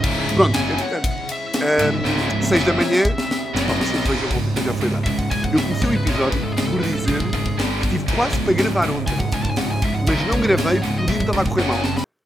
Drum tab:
CC |x---------------|----------------|x---------------|----------------|
RD |--x-x-x-x-x-x-x-|----------------|----------------|----------------|
HH |----------------|----------------|--o-o-o-o-o-o-o-|o-o-o-o-o-o-o-o-|
SD |----o-------o---|oo-oo-oo-oo-oooo|----o-------o---|----o-------o---|
BD |o-------o-------|--------o-------|o-o-----oooo--o-|o-o-----oooo--o-|

CC |x---------------|----------------|
RD |----------------|----------------|
HH |--o-o-o-o-o-o-o-|o-o-o-o-o-o-----|
SD |----o-------o---|----o-------oooo|
BD |o-o-----oooo--o-|o-o-----oooo----|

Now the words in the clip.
Pronto, entretanto, um, 6 da manhã, pá, vocês vejam a volta que eu já fui dar. Eu comecei o episódio por dizer que tive quase para gravar ontem mas não gravei porque o dia me estava a correr mal.